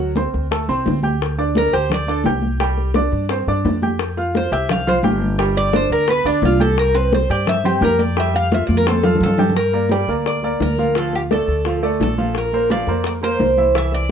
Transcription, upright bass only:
0.00 0.28 D2 loud
0.34 0.66 D2 medium
0.68 0.85 C2 medium
0.86 1.67 D2 loud
1.73 2.22 D2 medium
2.25 3.07 C2 loud
3.12 3.45 G2 medium
3.47 3.63 G2 medium
3.64 4.46 F2 loud
4.51 5.00 C2 medium
5.03 5.85 G1 loud
5.90 6.23 D2 medium
6.25 6.41 D2 medium
6.42 7.24 C2 loud
7.29 7.78 G2 medium
7.81 8.63 F2 loud
8.69 9.17 F2 medium
9.20 10.02 G2 loud
10.08 10.57 D2 medium
10.60 11.42 D2 loud
11.47 11.96 D2 medium
12.00 12.82 A#1 loud
12.87 13.36 F2 medium
13.39 14.11 C2 loud

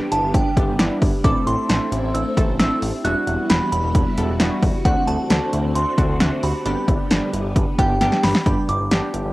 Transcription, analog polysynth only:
0.56 0.73 G3 medium
0.56 0.73 B3 medium
0.56 0.73 D4 medium
0.56 0.73 G4 medium
0.79 1.12 G3 medium
0.79 1.12 B3 medium
0.79 1.12 D4 medium
0.79 1.12 E4 medium
1.24 1.89 A3 medium
1.24 1.89 C4 medium
1.24 1.89 E4 medium
1.24 1.89 A4 medium
2.37 2.53 A3 medium
2.37 2.53 C4 medium
2.37 2.53 E4 medium
2.37 2.53 A4 medium
2.60 2.92 A3 medium
2.60 2.92 C4 medium
2.60 2.92 E4 medium
2.60 2.92 A4 medium
3.05 3.70 G3 medium
3.05 3.70 B3 medium
3.05 3.70 E4 medium
3.05 3.70 F#4 medium
4.18 4.34 G3 medium
4.18 4.34 B3 medium
4.18 4.34 E4 medium
4.18 4.34 A4 medium
4.40 4.73 G3 medium
4.40 4.73 B3 medium
4.40 4.73 E4 medium
4.40 4.73 F#4 loud
4.85 5.50 A3 medium
4.85 5.50 C4 medium
4.85 5.50 D4 medium
4.85 5.50 F#4 medium
5.98 6.14 A3 medium
5.98 6.14 C4 medium
5.98 6.14 D4 medium
5.98 6.14 F#4 medium
6.20 6.53 A3 medium
6.20 6.53 C4 medium
6.20 6.53 D4 medium
6.20 6.53 F#4 medium
6.66 7.31 G3 medium
6.66 7.31 B3 medium
6.66 7.31 D4 medium
6.66 7.31 G4 medium
7.78 7.95 G3 medium
7.78 7.95 B3 medium
7.78 7.95 D4 medium
7.78 7.95 G4 medium
8.01 8.34 G3 medium
8.01 8.34 B3 medium
8.01 8.34 D4 medium
8.01 8.34 G4 loud
8.46 8.79 G3 medium
8.46 8.79 B3 medium
8.46 8.79 D4 medium
8.46 8.79 G4 medium
8.91 9.32 G3 medium
8.91 9.32 B3 medium
8.91 9.32 D4 medium
8.91 9.32 G4 medium

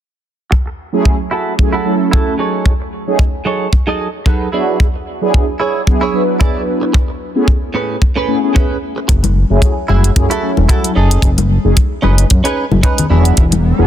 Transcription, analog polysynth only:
0.92 1.16 F#3 medium
0.92 1.16 A3 medium
0.92 1.16 C#4 medium
0.92 1.16 E4 medium
0.92 1.17 G#4 loud
1.58 1.74 F#3 medium
1.58 1.75 A3 medium
1.58 1.75 C#4 medium
1.58 1.75 E4 medium
1.58 1.75 G#4 loud
1.85 2.37 F#3 medium
1.85 2.38 A3 medium
1.85 2.38 C#4 medium
1.85 2.38 E4 medium
1.85 2.38 A4 medium
3.07 3.21 F#3 medium
3.07 3.21 A3 medium
3.07 3.21 C#4 medium
3.07 3.21 D#4 medium
3.07 3.21 G#4 medium
4.53 4.77 F#3 medium
4.53 4.77 B3 medium
4.53 4.77 D4 medium
4.53 4.77 E4 medium
4.53 4.78 F#4 medium
5.21 5.45 F#3 medium
5.21 5.45 B3 medium
5.21 5.45 D4 medium
5.21 5.45 E4 medium
5.21 5.45 G#4 loud
5.87 6.03 F#3 medium
5.87 6.03 B3 medium
5.87 6.03 D4 medium
5.87 6.03 E4 medium
5.87 6.03 G#4 loud
6.13 6.92 F#3 medium
6.13 6.93 B3 medium
6.13 6.93 D4 medium
6.13 6.93 E4 medium
6.13 6.94 B4 medium
7.35 7.49 A3 medium
7.35 7.49 B3 medium
7.35 7.49 C#4 medium
7.35 7.49 E4 medium
7.35 7.49 G#4 medium
8.28 8.39 A3 medium
8.28 8.39 B3 medium
8.28 8.40 C#4 medium
8.28 8.40 E4 medium
8.28 8.40 G#4 medium
8.43 8.66 A3 medium
8.43 8.66 B3 medium
8.43 8.66 C#4 medium
8.43 8.67 E4 medium
8.43 8.67 G#4 medium
9.50 9.73 F#3 medium
9.50 9.73 A3 medium
9.50 9.74 C#4 medium
9.50 9.74 E4 medium
9.50 9.74 G#4 loud
10.15 10.32 F#3 medium
10.15 10.32 A3 medium
10.15 10.32 C#4 medium
10.15 10.32 E4 medium
10.15 10.32 G#4 loud
10.42 10.94 F#3 medium
10.42 10.95 A3 medium
10.42 10.95 C#4 medium
10.42 10.95 E4 medium
11.64 11.78 F#3 medium
11.64 11.78 A3 medium
11.64 11.78 C#4 medium
11.64 11.78 D#4 medium
11.64 11.78 G#4 medium
13.10 13.34 F#3 medium
13.10 13.34 B3 medium
13.10 13.34 D4 medium
13.10 13.34 E4 medium
13.10 13.35 F#4 medium
13.78 13.86 F#3 medium
13.78 13.86 B3 medium
13.78 13.86 D4 medium
13.78 13.86 E4 medium
13.78 13.86 G#4 loud

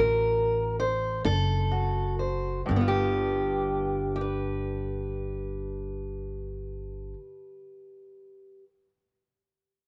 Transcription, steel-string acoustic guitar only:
0.00 0.72 D3 medium
0.00 1.69 F#4 soft
0.00 0.79 A#4 medium
0.80 1.24 C5 medium
1.25 2.07 D4 medium
1.25 2.17 A4 medium
1.71 2.60 F#4 soft
2.19 2.61 C5 soft
2.66 7.13 G2 medium
2.71 7.19 D3 medium
2.76 4.15 B3 medium
2.81 4.19 F4 medium
2.88 4.14 G4 medium
4.16 8.63 G4 medium
4.21 8.69 B4 medium

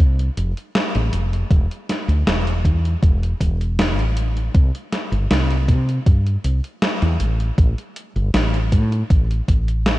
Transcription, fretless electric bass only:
0.00 0.28 C2 medium
0.37 0.52 F1 medium
0.95 1.09 A1 medium
1.12 1.42 F1 medium
1.51 1.66 E1 medium
2.08 2.22 D2 medium
2.26 2.66 E1 medium
2.65 2.94 E2 medium
3.03 3.32 E1 medium
3.41 3.98 E1 medium
3.98 4.48 A1 medium
4.54 4.70 C2 medium
5.12 5.26 G1 medium
5.31 5.70 C2 medium
5.68 5.98 C3 medium
6.06 6.36 G2 medium
6.44 6.60 C2 medium
7.02 7.16 E2 loud
7.20 7.50 A1 medium
7.58 7.74 A1 loud
8.16 8.30 G1 medium
8.34 8.74 A1 medium
8.72 9.02 A2 medium
9.10 9.40 A1 medium
9.48 9.99 A1 medium

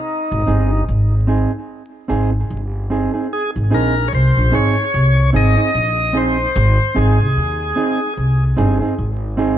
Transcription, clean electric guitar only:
0.46 0.69 C4 medium
0.46 0.70 D#4 medium
0.46 0.70 G#4 medium
1.11 muted clean electric guitar stroke soft
1.27 1.50 C4 medium
1.27 1.51 D#4 medium
1.27 1.51 G#4 medium
2.08 2.31 C4 medium
2.08 2.32 D#4 medium
2.08 2.31 G#4 loud
2.33 muted clean electric guitar stroke medium
2.90 3.13 C4 medium
2.90 3.13 D#4 medium
2.90 3.12 G#4 medium
3.14 3.27 C4 soft
3.14 3.26 D#4 soft
3.14 3.26 G#4 medium
3.70 3.93 C4 medium
3.70 3.94 D#4 medium
3.70 3.94 G#4 medium
4.51 4.74 C4 medium
4.51 4.75 D#4 medium
4.51 4.75 G#4 loud
5.33 5.56 C4 medium
5.33 5.56 D#4 medium
5.33 5.56 G#4 loud
5.57 5.70 C4 medium
5.57 5.69 D#4 medium
5.57 5.69 G#4 medium
6.13 6.36 C4 medium
6.13 6.37 D#4 medium
6.13 6.37 G#4 medium
6.94 7.17 C4 medium
6.94 7.18 D#4 medium
6.94 7.18 G#4 loud
7.76 7.99 C4 medium
7.76 7.99 D#4 medium
7.76 7.99 G#4 medium
8.57 8.79 C4 medium
8.57 8.80 D#4 medium
8.57 8.79 G#4 loud
8.80 8.94 C4 medium
8.80 8.93 D#4 medium
8.80 8.93 G#4 medium
9.37 9.57 C4 medium
9.37 9.57 D#4 loud
9.37 9.57 G#4 loud

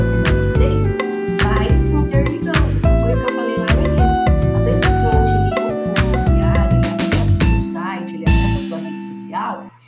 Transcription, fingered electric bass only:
0.00 0.19 A1 medium
0.27 0.48 G1 loud
0.55 0.88 G1 loud
1.41 1.62 B1 medium
1.69 2.02 C2 loud
2.14 2.23 B1 medium
2.55 2.76 G1 loud
2.84 3.17 A1 loud
3.69 4.12 D2 medium
4.27 4.48 D2 medium
4.55 4.76 A1 medium
4.84 5.05 G1 loud
5.12 5.45 G1 loud
5.98 6.19 B1 medium
6.26 6.59 C2 loud
6.71 6.80 B1 medium
7.12 7.33 G1 medium
7.41 7.58 A1 loud
8.27 8.53 A1 loud

